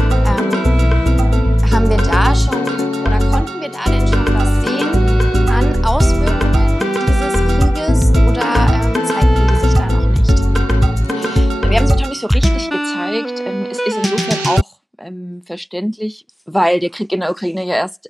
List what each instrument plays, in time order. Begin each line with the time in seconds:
Already playing: string section E3 A3 E4 B4, alto saxophone D4
0.00 sub bass A1, synth keys B3 C4 E4 A4
0.10 alto saxophone C4, high agogo, low woodblock, shaker
0.25 shaker
0.37 synth keys B3 C4 E4 A4, alto saxophone E4, cross-stick, shaker
0.51 cross-stick, high agogo, shaker
0.65 sub bass B1, synth keys B3 C4 E4 A4, shaker
0.79 high agogo, shaker
0.91 cross-stick
1.05 sub bass B1, synth keys B3 C4 E4 A4, high agogo, shaker
1.18 sub bass A1, low woodblock, shaker
1.32 synth keys B3 C4 E4 A4, high agogo, shaker
1.45 sub bass A1
1.59 shaker
1.72 sub bass F#1, string section C#3 F#3 F#4, synth keys A3 C#4 F#4 A4, high agogo, shaker
1.85 shaker
1.98 cross-stick, high agogo, shaker
2.12 sub bass A1, synth keys A3 C#4 F#4 A4, cross-stick, shaker
2.25 high agogo, low woodblock, shaker
2.40 shaker
2.52 synth keys A3 C#4 F#4 A4, cross-stick, shaker
2.65 cross-stick, high agogo, shaker
2.79 synth keys A3 C#4 F#4 A4, shaker
2.93 high agogo, shaker
3.06 sub bass F#1, cross-stick
3.19 synth keys A3 C#4 F#4 A4, high agogo, shaker
3.32 low woodblock, shaker
3.47 high agogo, shaker
3.73 shaker
3.86 sub bass G1, string section D3 G3 F#4 B4, synth keys G3 B3 D4 F#4, alto saxophone E4, high agogo, shaker
3.99 shaker
4.12 alto saxophone D4, cross-stick, high agogo, shaker
4.26 sub bass G1, synth keys G3 B3 D4 F#4, cross-stick, shaker
4.39 high agogo, low woodblock, shaker
4.54 shaker
4.66 synth keys G3 B3 D4 F#4, alto saxophone D4, cross-stick, shaker
4.79 cross-stick, high agogo, shaker
4.93 sub bass A1, synth keys G3 B3 D4 F#4, alto saxophone F#4, shaker
5.08 high agogo, shaker
5.20 cross-stick, shaker
5.34 sub bass A1, synth keys G3 B3 D4 F#4, high agogo, shaker
5.47 sub bass G1, low woodblock, shaker
5.61 synth keys G3 B3 D4 F#4, high agogo, shaker
5.74 sub bass D1, shaker
5.87 shaker
6.00 sub bass E1, string section E3 G4, synth keys G3 B3 E4 G4, alto saxophone E4, kick, high agogo, shaker
6.14 shaker
6.26 alto saxophone D4, cross-stick, high agogo, shaker
6.41 sub bass G1, synth keys G3 B3 E4 G4, cross-stick, shaker
6.53 alto saxophone E4, kick, high agogo, low woodblock, shaker
6.68 shaker
6.80 synth keys G3 B3 E4 G4, alto saxophone G4, cross-stick, shaker
6.94 cross-stick, high agogo, shaker
7.07 synth keys G3 B3 E4 G4, kick, shaker
7.22 high agogo, shaker
7.34 sub bass E1, cross-stick
7.48 synth keys G3 B3 E4 G4, high agogo, shaker
7.61 kick, low woodblock, shaker
7.75 high agogo, shaker
7.88 sub bass A1, string section E3 A3 E4, synth keys B3 C4 E4 A4
8.01 kick, shaker
8.14 synth keys B3 C4 E4 A4, alto saxophone E4, kick, high agogo, shaker
8.28 shaker
8.41 alto saxophone D4, cross-stick, high agogo, shaker
8.55 sub bass A1, synth keys B3 C4 E4 A4, cross-stick, shaker
8.67 alto saxophone E4, kick, high agogo, low woodblock, shaker
8.82 shaker
8.94 synth keys B3 C4 E4 A4, alto saxophone A4, cross-stick, shaker
9.08 cross-stick, high agogo, shaker
9.21 sub bass B1, synth keys B3 C4 E4 A4, kick, shaker
9.36 high agogo, shaker
9.48 cross-stick
9.62 sub bass B1, synth keys B3 C4 E4 A4, high agogo, shaker
9.75 sub bass A1, kick, low woodblock, shaker
9.89 synth keys B3 C4 E4 A4, high agogo, shaker
10.02 sub bass A1
10.16 kick, shaker
10.28 sub bass F#1, string section C#3 F#3 F#4, synth keys A3 C#4 F#4 A4, kick, high agogo, shaker
10.42 shaker
10.55 cross-stick, high agogo, shaker
10.69 sub bass A1, synth keys A3 C#4 F#4 A4, cross-stick, shaker
10.82 kick, high agogo, low woodblock, shaker
10.97 shaker
11.09 synth keys A3 C#4 F#4 A4, cross-stick, shaker
11.22 cross-stick, high agogo, shaker
11.36 synth keys A3 C#4 F#4 A4, kick, shaker
11.50 high agogo, shaker
11.63 sub bass F#1, cross-stick
11.76 synth keys A3 C#4 F#4 A4, high agogo, shaker
11.89 kick, low woodblock, shaker
12.04 high agogo, shaker
12.30 kick, shaker
12.43 alto saxophone E4, kick, snare
12.71 alto saxophone D4
13.25 alto saxophone B3
13.50 reverse cymbal
13.78 alto saxophone B4
13.92 alto saxophone A4
14.04 alto saxophone G4, snare
14.18 snare
14.31 snare
14.45 alto saxophone F#4, snare
14.57 sub bass E1, string section E3 G3 G4 B4, synth keys G3 B3 E4 G4, alto saxophone G4, kick, high agogo, shaker